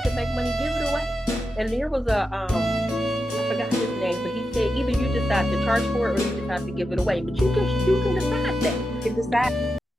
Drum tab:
HH |xxxxxx|xxxxxx|xxxxxx|xxxxxx|
SD |---o--|---o--|--oo--|---o--|
BD |o----o|o-----|o----o|o-----|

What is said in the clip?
to make money, give it away. And there was a um I forgot his name, but he said either you decide to charge for it or you decide to give it away. But you can you can decide that. You decide